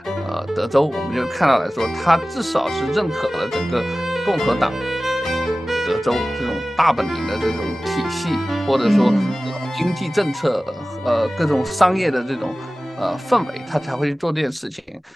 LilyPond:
<<
  \new Staff \with { instrumentName = "Violin" } { \time 4/4 \key c \major \tempo 4 = 138 b''8 r4. b''8 r4. | c'''8 r4. c'''8 r4. | c'''8 r4. c'''8 r4. | c'''8 r4. b''8 r4. |
c'''2 c'''4 b''4 | c'''4 c'''2~ c'''8 r8 | \key g \major b''2. g''4 | a''4 g''4 e''8 fis''8 g''4 | }
  \new Staff \with { instrumentName = "Violin" } { \time 4/4 \key c \major d''8 r4. d''8 r4. | g''8 r4. g''8 r4. | f''8 r4. f''8 r4. | g''8 r4. f''8 r4. |
g''2 a''4 g''8 f''8 | e''4 g''16 f''16 e''8 a''8 g''8 g''8 b''8 | \key g \major d''2 e''4 d''4 | c''4 e''4 g''2 | }
  \new Staff \with { instrumentName = "Viola" } { \time 4/4 \key c \major g'16 f'16 e'8 a'8 g'8 g'8 c''8 b'8 a'8 | g'8 c''8 g'8 e'8 g'8 a'8 c''8 b'8 | a'8 b'8 c''8 b'8 a'16 c''16 d''16 c''16 b'8 c''8 | c''8 a'8 b'8 a'8 b'2 |
g'16 f'16 e'8 a'8 g'8 g'8 f'8 e'8 d'8 | d'4 c'2~ c'8 r8 | \key g \major r8 d'16 e'16 d'8 b'8 a'8 g'16 fis'16 e'8 fis'8 | e'8 g'16 fis'16 e'8 d'8 c'4. r8 | }
  \new Staff \with { instrumentName = "Cello" } { \clef bass \time 4/4 \key c \major g,4 r4 f,4 r4 | e,4 r4 e,4 r4 | f,4 r4 c,4 r4 | e,4 r4 d,4 r4 |
e,2 f,4 g,4 | c2.~ c8 r8 | \key g \major g,2. b,4 | c2. e4 | }
>>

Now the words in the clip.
呃德州。我们就看到来说，他至少是认可了整个共和党德州这种大本营的这种体系，或者说经济政策呃各种商业的这种。呃，氛围他才会去做这件事情。